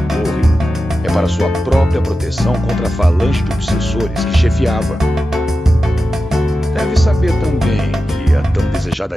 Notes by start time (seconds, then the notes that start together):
Already playing: D2 D3
0.10 F#3 C4 D#4, pandeiro, tamborim
0.25 F#3 C4 D#4, pandeiro, shaker, surdo
0.42 A1 A2, pandeiro, shaker, surdo
0.60 D#2 F#3 C4 D#4, pandeiro, tamborim, shaker
0.75 pandeiro, shaker
0.90 pandeiro, tamborim, shaker, surdo
1.08 F2 F3 C4 D#4 A4, pandeiro, tamborim, shaker, surdo
1.25 pandeiro, shaker, surdo
1.40 C4 D#4 A4, pandeiro
1.55 pandeiro, tamborim, shaker
1.72 F2 C3 C4 D#4 A4, pandeiro, tamborim, shaker, surdo
1.91 pandeiro, shaker
2.05 pandeiro, surdo
2.20 pandeiro, shaker, surdo
2.38 A#1 A#2 G3 D4 F4, pandeiro, tamborim, shaker, surdo
2.54 pandeiro, tamborim, shaker
2.69 G3 D4 F4, pandeiro, tamborim
2.85 pandeiro, shaker, surdo
3.03 F2 F3, pandeiro, shaker, surdo
3.20 G#1 G3 D4 F4, pandeiro, tamborim, shaker
3.34 pandeiro, shaker
3.51 pandeiro, tamborim, shaker, surdo
3.68 A1 A2 G3 C#4 E4, pandeiro, tamborim, shaker, surdo
3.86 pandeiro, shaker, surdo
4.00 pandeiro
4.16 G3 C#4 E4, pandeiro, tamborim, shaker
4.34 A1 E3, pandeiro, tamborim, shaker, surdo
4.51 pandeiro, shaker
4.66 G3 C#4 E4, pandeiro, shaker
4.82 pandeiro, shaker, surdo
5.00 D2 D3 C4 F#4 A4, pandeiro, tamborim, shaker, surdo
5.17 pandeiro, tamborim, shaker
5.32 C4 F#4 A4, pandeiro, tamborim
5.48 pandeiro, shaker, surdo
5.66 A1 A2, pandeiro, shaker, surdo
5.83 A1 C4 F#4 A4, pandeiro, tamborim, shaker
5.98 pandeiro, shaker
6.13 pandeiro, tamborim, shaker, surdo
6.31 D2 D3 C4 F#4 A4, pandeiro, tamborim, shaker, surdo
6.48 pandeiro, shaker, surdo
6.63 pandeiro, shaker
6.78 C4 F#4 A4, pandeiro, tamborim, shaker
6.96 C2 A2, pandeiro, tamborim, shaker, surdo
7.13 pandeiro, shaker
7.28 A1 C4 F#4 A4, pandeiro, shaker
7.44 pandeiro, shaker, surdo
7.61 G1 G3 C4 F4 A#4, pandeiro, tamborim, shaker, surdo
7.79 pandeiro, tamborim, shaker
7.94 pandeiro, tamborim
8.09 C4 F4 A#4, pandeiro, shaker, surdo
8.27 D2 D3, pandeiro, shaker, surdo
8.44 G1, pandeiro, tamborim, shaker
8.58 C4 F4 A#4, pandeiro
8.75 pandeiro, tamborim, shaker, surdo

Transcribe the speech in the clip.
torre é para sua própria proteção contra a falange de obsessores que chefiava. Deve saber também que a tão desejada